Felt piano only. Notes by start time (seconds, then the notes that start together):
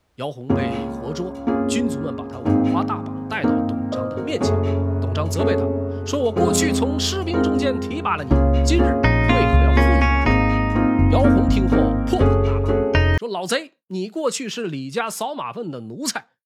0.49 C#2 C#3 A#3 C#4 F4 G#4
1.47 A#3 C#4 F4 G#4
2.45 G#1 G#2 A#3 C4 D#4 G#4
3.44 A#3 C4 D#4 A#4
3.92 C5 D#5
4.17 F#4 A#4
4.40 F#1 F#2 A3 C#4 F#4 G#4
5.39 A3 C#4 F#4 G#4
6.36 F1 F2 G#3 C4 F4 G#4
7.33 G#3 C4 F4 A#4
8.31 C#3 A#3 C#4 F4 G#4
8.79 A#3 C#4 F4 G#4
9.28 A#3 C#4 F4 G#4
9.76 A#3 C#4 F4 A#4
10.25 G#2 A#3 C4 D#4 G#4
10.75 A#3 C4 D#4 F4
11.24 A#3 C4 D#4 A#4
11.72 A#3 C4 D#4 A#4
12.19 A3 C#4 F#4 G#4
12.68 A3 C#4 F#4 G#4